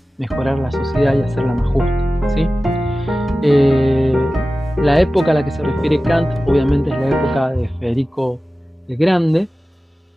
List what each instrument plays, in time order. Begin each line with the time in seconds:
0.30 upright bass D#2, grand piano D#3 D#4 D#5
0.73 grand piano G3 G4 A#4
0.94 upright bass A#1, grand piano D#3 D#4 D#5
1.36 grand piano G3 G4 A#4
1.58 upright bass F1
1.79 grand piano F3 F4 F5
2.22 grand piano G#3 G#4 C5
2.64 upright bass A#1, grand piano F3 F4 F5
3.07 grand piano G#3 G#4 A#4
3.28 upright bass D#2
3.49 grand piano D#3 D#4 D#5
3.70 grand piano D#3 D#4 D#5
4.13 grand piano G3 G4 A#4
4.34 upright bass A#1, grand piano D#3 D#4 D#5
4.77 grand piano G3 G4 A#4
4.98 upright bass D#2
5.20 grand piano D#3 D#4 D#5
5.63 grand piano G3 G4 A#4
6.04 upright bass A#1, grand piano D#3 D#4 D#5
6.47 upright bass D2, grand piano G3 G4 A#4
6.68 upright bass D#2
6.91 grand piano D#3 D#4 D#5
7.11 upright bass D#2, grand piano D#3 A#3 C4 D#4 G4 A#4